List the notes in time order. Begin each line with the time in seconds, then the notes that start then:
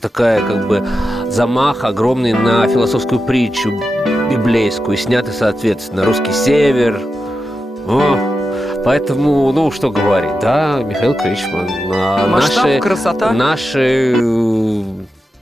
0.36 G3 B3 E4 B4
2.33 G3 B3 E4 G4
3.57 B5
3.81 D5
4.05 A3 D4 F#4 B4
6.02 A3 D4 F#4 B4
7.99 G3 D4 F#4 B4
9.96 G3 D4 F#4 B4
10.94 E5
11.19 F#5
11.44 G5
11.68 A5
11.93 B5
12.17 A3 D4 F#4 B4
14.14 A3 D4 F#4 B4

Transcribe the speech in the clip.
такая как бы замах огромный на философскую притчу библейскую, снятый, соответственно, русский север, о, Поэтому, ну, что говорить, да, Михаил Кричман. А, Масштаб, наши, красота. Наши э,